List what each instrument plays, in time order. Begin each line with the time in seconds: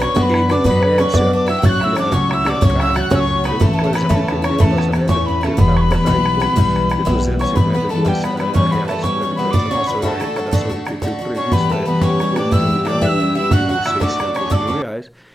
0.00 twelve-string acoustic guitar B3 D4 F#4 B4, bouzouki C#4, fiddle C#5, tin whistle C#6, bodhran
0.15 upright bass F#2, bouzouki B3, twelve-string acoustic guitar B3 D4 F#4 B4, fiddle B4, tin whistle C#6, bodhran
0.22 tin whistle B5
0.34 bodhran
0.49 bouzouki D4, twelve-string acoustic guitar D4 F#4 B4, fiddle D5, tin whistle D6, bodhran
0.64 upright bass F#2, twelve-string acoustic guitar B3 D4 F#4 B4, bouzouki B3, fiddle B4, tin whistle B5, bodhran
0.83 bodhran
0.98 twelve-string acoustic guitar B3 D4 F#4 B4, bouzouki C#4, tin whistle C#6, bodhran
1.13 upright bass F#2, twelve-string acoustic guitar B3 D4 F#4 B4, bouzouki D4, fiddle D5, tin whistle D6, bodhran
1.32 bouzouki D4, fiddle D5, tin whistle D6, bodhran
1.46 bouzouki E4, twelve-string acoustic guitar F#4 B4, fiddle E5, tin whistle E6, bodhran
1.50 twelve-string acoustic guitar D4
1.59 twelve-string acoustic guitar A2, fiddle F#5 G5
1.63 upright bass A1, twelve-string acoustic guitar F#3 A3 C#4 F#4, bouzouki F#4, tin whistle A6, bodhran
1.69 tin whistle F#6
1.80 bouzouki E4, fiddle E5, bodhran
1.84 tin whistle E6
1.95 twelve-string acoustic guitar F#3 A3 C#4 F#4, bouzouki D4, fiddle D5, bodhran
1.99 tin whistle D6
2.11 upright bass C#2, twelve-string acoustic guitar A2 F#3 A3 C#4 F#4, bouzouki C#4, fiddle C#5, tin whistle C#6, bodhran
2.29 bouzouki E4, fiddle E5, bodhran
2.34 tin whistle E6
2.45 twelve-string acoustic guitar A3 C#4 F#4, bouzouki D4, fiddle D5, bodhran
2.49 tin whistle D6
2.61 upright bass C#2, twelve-string acoustic guitar A2 F#3 A3 C#4 F#4, bouzouki C#4, fiddle C#5, tin whistle C#6, bodhran
2.79 bouzouki E4, fiddle E5, tin whistle E6, bodhran
2.94 twelve-string acoustic guitar F#3 A3 C#4 F#4, bouzouki F#4, fiddle F#5, tin whistle A6, bodhran
3.01 tin whistle F#6
3.10 upright bass C#2, twelve-string acoustic guitar A2 F#3 A3 C#4 F#4, bouzouki C#4, fiddle C#5, bodhran
3.15 tin whistle E6
3.20 tin whistle C#6
3.30 bodhran
3.44 twelve-string acoustic guitar A3 C#4 F#4, bouzouki B3, fiddle B4, bodhran
3.48 tin whistle B5
3.60 upright bass A1, twelve-string acoustic guitar A2 E3 A3 C#4 E4, bouzouki A3, fiddle A4, tin whistle B5, bodhran
3.67 tin whistle A5
3.73 bouzouki A3
3.79 bodhran
3.84 bouzouki A3
3.93 twelve-string acoustic guitar E3 A3 C#4 E4, bouzouki B3, fiddle B4, tin whistle B5, bodhran
4.09 upright bass E2, twelve-string acoustic guitar A2 E3 A3 C#4 E4, bouzouki A3, fiddle A4, tin whistle B5, bodhran
4.15 tin whistle A5
4.28 bouzouki B3, bodhran
4.42 twelve-string acoustic guitar A3 C#4 E4, bouzouki C#4, fiddle C#5, tin whistle C#6, bodhran
4.58 upright bass E2, twelve-string acoustic guitar A2 E3 A3 C#4 E4, bouzouki A3, fiddle A4, tin whistle B5, bodhran
4.65 tin whistle A5
4.78 bouzouki B3, bodhran
4.92 twelve-string acoustic guitar E3 A3 C#4 E4, bodhran
5.08 upright bass E2, twelve-string acoustic guitar A2 E3 A3 C#4 E4, bouzouki C#4, fiddle C#5, tin whistle C#6, bodhran
5.26 bouzouki B3, fiddle B4, tin whistle B5, bodhran
5.41 twelve-string acoustic guitar A3 C#4 E4, bouzouki A3, fiddle A4, tin whistle A5, bodhran
5.57 upright bass E1, twelve-string acoustic guitar E3 G3 B3 E4, bouzouki B3, fiddle B4, tin whistle B5, bodhran
5.76 tin whistle C#6, bodhran
5.81 tin whistle B5
5.91 twelve-string acoustic guitar E3 G3 B3 E4, tin whistle A5, bodhran
5.98 tin whistle B5
6.06 upright bass B1, twelve-string acoustic guitar E3 G3 B3 E4, bodhran
6.26 bodhran
6.40 twelve-string acoustic guitar G3 B3 E4, bodhran
6.56 upright bass B1, twelve-string acoustic guitar E3 G3 B3 E4, bodhran
6.76 bodhran
6.89 twelve-string acoustic guitar E3 G3 B3 E4, bodhran
7.05 upright bass B1, twelve-string acoustic guitar E3 G3 B3 E4, bodhran
7.26 bodhran
7.39 twelve-string acoustic guitar G3 B3 E4, bouzouki C#4, fiddle C#5, tin whistle C#6, bodhran
7.55 twelve-string acoustic guitar E3 G3 B3 E4, bouzouki B3, fiddle B4, tin whistle B5, bodhran
7.73 bouzouki B3, twelve-string acoustic guitar B3 E4, fiddle B4, tin whistle B5, bodhran
7.77 twelve-string acoustic guitar G3
7.89 twelve-string acoustic guitar E3 G3 B3 E4, bouzouki A3, fiddle A4, tin whistle A5
8.05 twelve-string acoustic guitar E3 G3 B3 E4, bouzouki G3, fiddle G4, tin whistle G5 A5, bodhran
8.23 twelve-string acoustic guitar E3 G3 B3 E4, bouzouki B3, fiddle B4, tin whistle B5, bodhran
8.37 twelve-string acoustic guitar G3 B3 E4, bouzouki B3, fiddle B4, tin whistle B5, bodhran
8.54 twelve-string acoustic guitar E3 G3 B3 E4, bouzouki C#4, fiddle C#5, tin whistle C#6, bodhran
8.71 twelve-string acoustic guitar G3 B3 E4, bouzouki B3, fiddle B4, tin whistle B5, bodhran
8.86 twelve-string acoustic guitar E3 G3 B3, bouzouki A3, fiddle A4, tin whistle A5, bodhran
8.91 twelve-string acoustic guitar E4
9.02 twelve-string acoustic guitar E3 G3 B3 E4, bouzouki C#4, fiddle C#5, tin whistle C#6, bodhran
9.21 twelve-string acoustic guitar E3 G3 B3 E4
9.36 bouzouki B3, twelve-string acoustic guitar B3 E4, fiddle B4, tin whistle B5
9.40 twelve-string acoustic guitar G3
9.51 twelve-string acoustic guitar D2 A2 D3 A3 D4 F#4, bouzouki D4, fiddle D5, tin whistle D6, bodhran
9.70 twelve-string acoustic guitar A3 D4 F#4, bouzouki C#4, fiddle C#5, tin whistle C#6, bodhran
9.74 twelve-string acoustic guitar D3
9.86 twelve-string acoustic guitar D3 A3 D4 F#4, bouzouki B3, fiddle B4, tin whistle B5
10.02 twelve-string acoustic guitar D2 A2 D3 A3 D4 F#4, bouzouki A3, fiddle A4, tin whistle B5, bodhran
10.08 tin whistle A5
10.20 twelve-string acoustic guitar D3 A3 D4 F#4, bodhran
10.36 twelve-string acoustic guitar D3 A3 D4 F#4, bodhran
10.51 twelve-string acoustic guitar D2 A2 D3 A3 D4 F#4, bouzouki B3, bodhran
10.69 twelve-string acoustic guitar D3 A3 D4 F#4, bodhran
10.85 twelve-string acoustic guitar D3 A3 D4 F#4, bodhran
11.02 twelve-string acoustic guitar D2 A2 D3 A3 D4 F#4, bodhran
11.19 twelve-string acoustic guitar D3 A3 D4 F#4
11.35 twelve-string acoustic guitar D3 A3 D4 F#4, bouzouki C#4, fiddle C#5, tin whistle C#6
11.52 twelve-string acoustic guitar E3 G3 B3 G4, bouzouki B3, fiddle B4, tin whistle B5, bodhran
11.69 twelve-string acoustic guitar G3 B3 G4, bouzouki A3, fiddle A4, tin whistle A5, bodhran
11.85 twelve-string acoustic guitar E3 G3 B3 G4, bouzouki B3, fiddle B4, tin whistle B5
12.01 twelve-string acoustic guitar E3 G3 B3 G4, bouzouki C#4, fiddle C#5, tin whistle C#6, bodhran
12.20 twelve-string acoustic guitar E3 G3 B3 G4, bodhran
12.36 twelve-string acoustic guitar G3 B3 G4, bouzouki D4, fiddle D5, tin whistle D6, bodhran
12.51 twelve-string acoustic guitar E3 G3 B3 G4, bouzouki E4, fiddle E5, tin whistle E6, bodhran
12.70 twelve-string acoustic guitar G3 B3 G4, bodhran
12.85 twelve-string acoustic guitar E3 G3 B3, bouzouki D4, fiddle D5, tin whistle D6, bodhran
12.89 twelve-string acoustic guitar G4
13.01 twelve-string acoustic guitar E3 G3 B3 G4, bouzouki E4, fiddle E5, tin whistle F#6, bodhran
13.09 tin whistle E6
13.19 twelve-string acoustic guitar E3 G3 B3 G4
13.35 twelve-string acoustic guitar G3 B3 G4, bouzouki E4, fiddle E5, tin whistle E6
13.51 twelve-string acoustic guitar D2 A2 D3 A3 D4 F#4, bouzouki F#4, fiddle F#5, tin whistle F#6, bodhran
13.69 twelve-string acoustic guitar D3 A3 D4 F#4, bouzouki F#4, fiddle F#5, tin whistle F#6, bodhran
13.84 twelve-string acoustic guitar D3 A3 D4 F#4, bouzouki E4, fiddle E5, tin whistle E6, bodhran
14.00 twelve-string acoustic guitar D2 A2 D3 A3 D4 F#4, bouzouki D4, fiddle D5, tin whistle D6, bodhran
14.19 twelve-string acoustic guitar D3 A3 D4 F#4, bodhran
14.34 twelve-string acoustic guitar D3 A3 D4 F#4, bouzouki C#4, fiddle C#5, tin whistle C#6, bodhran
14.50 twelve-string acoustic guitar D2 A2 D3 A3 D4 F#4, bouzouki D4, fiddle D5, tin whistle E6, bodhran
14.54 tin whistle D6
14.67 twelve-string acoustic guitar D3 A3 D4 F#4, bouzouki C#4, bodhran